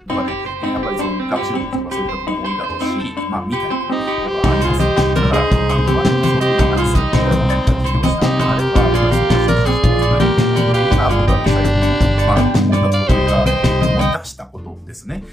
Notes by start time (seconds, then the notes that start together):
0.10 C4 D#4, low agogo
0.28 G4, low agogo
0.46 C5
0.63 C4 D#4, low agogo
0.83 G4
0.99 D4 C5, low agogo
1.20 C4
1.36 G4, low agogo
1.54 C4, low agogo
1.73 C4
1.91 G4, low agogo
2.09 C5
2.27 D#4, muted clean electric guitar stroke, low agogo
2.45 C5, low agogo
2.64 C5
2.80 C4 D#4, low agogo
3.17 D4, low agogo
3.53 G4, low agogo
3.70 C4 C5, low agogo
3.89 C4 D#4 G4
4.07 G4, low agogo
4.26 G4 C5
4.44 C2 D#4, kick, crash, high conga, low conga, low agogo
4.61 F4 G#4 C5, closed hi-hat, low conga, low agogo
4.71 low conga
4.79 G4 C5 D#5, closed hi-hat, high conga
4.96 C2 D#4 G4, snare, closed hi-hat, low conga, low agogo
5.15 A#4 C5 D5, closed hi-hat, high conga, low conga
5.25 low conga
5.32 D4 G#4 C5 D#5, closed hi-hat, low agogo
5.50 C2 D#4, kick, closed hi-hat, high conga, low conga
5.69 C5, closed hi-hat, low conga, low agogo
5.78 low conga
5.87 C4 G4 C5, closed hi-hat, high conga, low agogo
6.05 C3 C4, snare, closed hi-hat, low conga
6.23 C5, closed hi-hat, high conga, low agogo
6.34 low conga
6.40 G4 C5 D#5, closed hi-hat
6.58 C2 D#4, kick, closed hi-hat, high conga, low conga, low agogo
6.76 F4 G#4 C5, closed hi-hat, low conga, low agogo
6.86 low conga
6.95 D#4 G4 D#5, kick, closed hi-hat, high conga
7.13 C2 C4 D#4, snare, closed hi-hat, low conga, low agogo
7.31 closed hi-hat, high conga, low conga
7.41 low conga
7.49 D5, closed hi-hat, low agogo
7.67 C2, kick, closed hi-hat, high conga, low conga
7.85 C5, closed hi-hat, low conga, low agogo
7.94 low conga
8.03 C4 D#5, snare, closed hi-hat, high conga, low agogo
8.21 C3 C4 D#4 G4, snare, closed hi-hat, low conga
8.39 C5, closed hi-hat, high conga, low agogo
8.49 low conga
8.57 G4 A#4, closed hi-hat
8.75 A#1 D4 F4, kick, closed hi-hat, high conga, low conga, low agogo
8.94 F4 G#4 D5, closed hi-hat, low conga, low agogo
9.02 low conga
9.10 G4 A#4 F5, closed hi-hat, high conga
9.29 A#1 D4 F4, snare, closed hi-hat, low conga, low agogo
9.47 A#4 D5, closed hi-hat, high conga, low conga
9.58 low conga
9.65 C4 G#4 D5, closed hi-hat, low agogo
9.83 A#1 F4, kick, closed hi-hat, high conga, low conga
10.02 D5, closed hi-hat, low conga, low agogo
10.11 low conga
10.19 A#3 G4 A#4, snare, closed hi-hat, high conga, low agogo
10.37 A#2 A#3, snare, closed hi-hat, low conga
10.56 D5, closed hi-hat, high conga, low agogo
10.66 low conga
10.74 G4 B4 F5, closed hi-hat
10.91 G1 D4 G4, kick, closed hi-hat, high conga, low conga, low agogo
11.02 low conga
11.09 F4 G#4 D5, closed hi-hat, low conga, low agogo
11.20 low conga
11.27 D#4 G4 G5, kick, closed hi-hat, high conga
11.38 low conga
11.44 G1 D4 G4, snare, closed hi-hat, low conga, low agogo
11.64 closed hi-hat, high conga
11.74 low conga
11.82 D4, closed hi-hat, low agogo
11.92 low conga
12.01 G1, kick, closed hi-hat, high conga, low conga
12.18 D5, closed hi-hat, low conga, low agogo
12.28 low conga
12.36 B3 G5, snare, closed hi-hat, high conga, low agogo
12.45 low conga
12.54 G2 B3, snare, closed hi-hat, low conga
12.72 D5, closed hi-hat, high conga, low conga, low agogo
12.81 low conga
12.92 D5 F5, closed hi-hat
13.08 C2 D#4 G4 C5 D#5, kick, closed hi-hat, high conga, low conga, low agogo
13.27 D#5, closed hi-hat, low conga, low agogo
13.37 low conga
13.46 C5 D#5 G5, closed hi-hat, high conga
13.63 C2 D#4 G4, snare, closed hi-hat, low conga, low agogo
13.81 D#5, closed hi-hat, high conga, low conga
13.91 low conga
13.99 D3 D#5 G5, closed hi-hat, low agogo